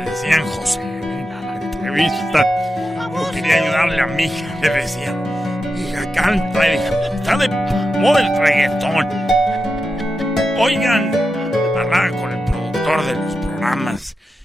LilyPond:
\new Staff \with { instrumentName = "Nylon-string guitar" } { \time 6/8 \key b \minor \tempo 4. = 52 << { <g' b'>2~ <g' b'>8 <e'' g''>8 | <cis'' fis''>4. <cis'' e''>4. | <b' d''>2~ <b' d''>8 <cis'' e''>8 | \key g \lydian <b' d''>4. <d'' g''>4. |
<d'' fis''>4. <cis'' e''>4 <b' d''>8 | <a' cis''>4. <g' b'>4. | } \\ { b,16 g16 <g e'>16 b16 g16 <g e'>8 b16 <g e'>16 g16 b16 <g e'>16 | ais,16 fis16 <fis e'>16 e16 fis16 <fis e'>8 e16 <fis e'>16 fis16 e16 <fis e'>16 | b,16 fis16 <fis d'>16 b16 fis16 <fis d'>8 b16 <fis d'>16 fis16 b16 <fis d'>16 | b,16 g16 <g d'>16 b16 g16 <g d'>8 b16 <g d'>16 g16 b16 <g d'>16 |
a,16 a16 <a cis'>16 e16 a16 <a cis'>8 e16 <a cis'>16 a16 e16 <a cis'>16 | b,16 fis16 <fis d'>16 b16 fis16 <fis d'>16 e16 g16 <g d'>16 d'16 g16 <g d'>16 | } >> }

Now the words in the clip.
decían, José, ven a la entrevista. Yo quería ayudarle a mi hija. Le decía, hija, canta. Y dijo, está de moda el reggaetón. Oigan, hablaba con el productor de los programas.